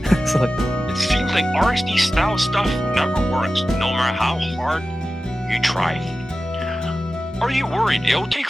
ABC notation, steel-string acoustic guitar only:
X:1
M:4/4
L:1/8
Q:"Swing" 1/4=115
K:Edor
V:1 name="Steel-string acoustic guitar"
[B,^DFc] [DFc] [B,DFc] [DFc] [B,DFc] [DFc] [B,DFc] [DFc] | [B,^DFc] [DFc] [B,DFc] [DFc] [B,DFc] [DFc] [B,DFc] [DFc] | [E,,E,G,B,EF] [G,B,EF] [E,,E,G,B,EF] [G,B,EF] [G,B,EF] [G,B,EF] [E,,E,G,B,EF] [G,B,EF] | [E,,E,G,B,EF] [G,B,EF] [E,,E,G,B,EF] [G,B,EF] [G,B,EF] [G,B,EF] [E,,E,G,B,EF] [G,B,EF] |]